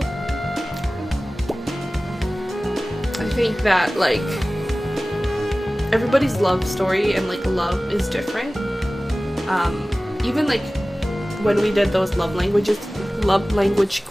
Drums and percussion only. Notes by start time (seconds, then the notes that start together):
0.01 kick, closed hi-hat
0.29 kick, closed hi-hat
0.56 snare, closed hi-hat
0.84 kick, closed hi-hat
1.11 kick, closed hi-hat
1.39 kick, closed hi-hat
1.67 snare, closed hi-hat
1.81 closed hi-hat
1.94 kick, closed hi-hat
2.22 kick, closed hi-hat
2.49 closed hi-hat
2.64 closed hi-hat
2.76 snare, closed hi-hat
3.04 kick, closed hi-hat
3.31 kick, closed hi-hat
3.59 kick, closed hi-hat
3.87 snare, closed hi-hat
4.14 closed hi-hat
4.42 kick, closed hi-hat
4.69 kick, closed hi-hat
4.97 snare, closed hi-hat
5.24 kick, open hi-hat
5.52 kick, closed hi-hat
5.79 kick, closed hi-hat
6.07 high tom
6.21 mid tom
6.35 mid tom
6.49 floor tom
6.62 kick, closed hi-hat
6.89 closed hi-hat
7.04 closed hi-hat
7.17 snare, closed hi-hat
7.44 kick, closed hi-hat
7.72 kick, closed hi-hat
7.99 kick, closed hi-hat
8.27 snare, closed hi-hat
8.54 closed hi-hat
8.82 kick, closed hi-hat
9.09 kick, closed hi-hat
9.37 snare, closed hi-hat
9.65 kick, closed hi-hat
9.92 kick, closed hi-hat
10.20 kick, closed hi-hat
10.48 snare, closed hi-hat
10.75 kick, closed hi-hat
11.03 kick, closed hi-hat
11.30 closed hi-hat
11.57 snare, closed hi-hat
11.85 kick, closed hi-hat
12.12 kick, closed hi-hat
12.40 kick, closed hi-hat
12.68 snare, closed hi-hat
12.95 closed hi-hat
13.22 kick, closed hi-hat
13.50 kick, closed hi-hat
13.64 closed hi-hat
13.77 snare, closed hi-hat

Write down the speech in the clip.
I think that like everybody's love story and like love is different. Um, even like when we did those love languages, love language